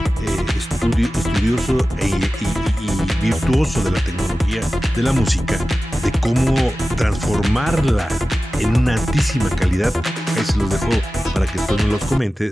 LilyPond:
<<
  \new Staff \with { instrumentName = "Acid bass" } { \clef bass \time 4/4 \key c \major \tempo 4 = 138 e16 r16 e'16 f'16 e16 r16 d16 f'16 e16 r16 e16 e'16 e16 r16 e'16 f'16 | e16 r16 d16 f'16 e16 r16 e16 e'16 e16 r16 e16 e16 e8 f16 e16 | e16 r16 e16 e'16 e16 r16 e'16 f'16 e16 r16 d16 f'16 e16 r16 e16 e'16 | e16 r16 e'16 f'16 e16 r16 d16 f'16 e16 r16 e16 e'16 e16 r16 e'16 f'16 |
e16 r16 d16 f'16 e16 r16 e16 e'16 e16 r16 e'16 f'16 e16 r16 d16 f'16 | e16 r16 e16 e'16 e16 r16 e'16 f'16 e16 r16 d16 f'16 e16 r16 e16 e'16 | e16 e'16 d16 f'16 e16 r16 e16 e'16 e16 r16 e'16 f'16 e16 e'16 d16 f'16 | }
  \new Staff \with { instrumentName = "Sitar" } { \clef bass \time 4/4 \key c \major r1 | r1 | r1 | r1 |
r1 | r1 | b16 e16 e16 e16 b16 e16 e16 b16 e16 e16 e16 c'16 e16 b16 e16 e16 | }
  \new Staff \with { instrumentName = "Synth texture" } { \clef bass \time 4/4 \key c \major e1~ | e1~ | e1~ | e1~ |
e1~ | e1 | e1 | }
  \new Staff \with { instrumentName = "Analog synth bass" } { \clef bass \time 4/4 \key c \major r16 e,,16 e,,16 e,,16 r8 e,,16 e,,16 r8 e,,16 e,,16 r8 e,,16 d,,16 | r16 e,,16 e,,16 e,,16 r8 e,,16 e,,16 r8 e,,16 e,,16 r8 e,16 e,,16 | r16 e,,16 e,,16 e,,16 r8 e,,16 e,,16 r8 e,,16 e,,16 r8 e,,16 d,,16 | r16 e,,16 e,,16 e,,16 r8 e,,16 e,,16 r8 e,,16 e,,16 r8 e,,16 d,,16 |
r16 e,,16 e,,16 e,,16 r8 e,,16 e,,16 r8 e,,16 e,,16 r8 e,,16 d,,16 | r16 e,,16 e,,16 e,,16 r8 e,,16 e,,16 r8 e,,16 e,16 r4 | r16 e,,16 e,,16 e,,16 r8 e,,16 e,,16 r8 e,,16 e,,16 r8 e,,16 d,,16 | }
  \new DrumStaff \with { instrumentName = "Drums" } \drummode { \time 4/4 <hh bd ss>16 hh16 <hho ss>16 hh16 <hc hh bd ss>16 hh16 hho16 <hh ss>16 <hh bd>16 <hc hh ss>16 hho16 <hh ss>16 <hc hh bd>16 hh16 <hho ss>16 hh16 | <hh bd ss>16 hh16 <hho ss>16 hh16 <hc hh bd>16 <hh ss>16 hho16 <hh ss>16 <hc hh bd>16 <hh ss>16 hho16 hh16 <hc hh bd ss>16 hh16 <hho ss>16 hh16 | <hh bd>16 <hh ss>16 hho16 hh16 <hc hh bd ss>16 hh16 <hho ss>16 hh16 <hh bd ss>16 <hc hh>16 hho16 <hh ss>16 <hc hh bd>16 <hh ss>16 hho16 <hh ss>16 | <hh bd>16 hh16 <hho ss>16 hh16 <hc hh bd ss>16 hh16 hho16 hh16 <hc hh bd>16 <hh ss>16 hho16 <hh ss>16 <hc hh bd>16 <hh ss>16 hho16 hh16 |
<hh bd ss>16 hh16 <hho ss>16 hh16 <hc hh bd ss>16 hh16 hho16 <hh ss>16 <hh bd>16 <hc hh ss>16 hho16 <hh ss>16 <hc hh bd>16 hh16 <hho ss>16 hh16 | <hh bd ss>16 hh16 <hho ss>16 hh16 <hc hh bd>16 <hh ss>16 hho16 <hh ss>16 <hc hh bd>16 <hh ss>16 hho16 hh16 <hc hh ss>16 <hh sn>16 <hho sn>16 <hh sn>16 | <hh bd>16 <hh ss>16 hho16 hh16 <hc hh bd ss>16 hh16 <hho ss>16 hh16 <hh bd ss>16 <hc hh>16 hho16 <hh ss>16 <hc hh bd>16 <hh ss>16 hho16 <hh ss>16 | }
>>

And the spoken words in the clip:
eh, estudio, estudioso e, y, virtuoso de la tecnología de la música, de cómo transformarla en una altísima calidad. Ahí se los dejo para que después nos los comente